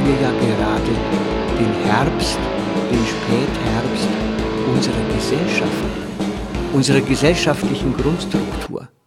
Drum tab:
CC |x-x-x-x-|x-x-x---|xxxxxxxx|xxxxxx--|
HH |--------|--------|--------|--------|
SD |--o---o-|--o---oo|--o---o-|--o---oo|
BD |o--ooo-o|o--ooo--|o--oo--o|o--oo---|

CC |--------|--------|
HH |oooooooo|oooooooo|
SD |--o---o-|--o---o-|
BD |o--oo--o|o--oo--o|